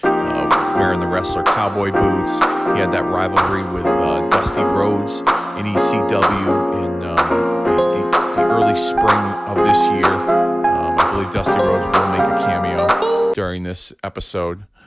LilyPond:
<<
  \new Staff \with { instrumentName = "FM electric piano" } { \time 4/4 \key ees \mixolydian \tempo 4 = 126 r1 | r1 | r1 | r1 |
r16 c''16 r4 f''16 f''16 f''8. aes''4 r16 | r16 aes''16 aes''16 r8. f''16 r8 aes''8. r4 | r16 c''16 r4 f''16 f''16 f''8. ees''16 r16 bes'8. | }
  \new Staff \with { instrumentName = "Grand piano" } { \time 4/4 \key ees \mixolydian <f bes ees' g'>4. <f bes ees' g'>2~ <f bes ees' g'>8 | <f bes ees' g'>4. <f bes ees' g'>2~ <f bes ees' g'>8 | <f bes des' aes'>4. <f bes des' aes'>2~ <f bes des' aes'>8 | <f bes des' aes'>4. <f bes des' aes'>4.~ <f bes des' aes'>16 <f bes des' bes'>8. |
<f aes c' aes'>4. <f aes c' aes'>2~ <f aes c' aes'>8 | <f aes c' aes'>4. <f aes c' aes'>2~ <f aes c' aes'>8 | <des g bes g'>4. <des g bes g'>2~ <des g bes g'>8 | }
  \new DrumStaff \with { instrumentName = "Drums" } \drummode { \time 4/4 r4 hc4 r4 hc4 | r4 hc4 r4 hc4 | r4 hc4 r4 hc4 | r4 hc4 r4 hc4 |
r4 hc4 r4 hc4 | r4 hc4 r4 hc4 | r4 hc4 r4 hc4 | }
>>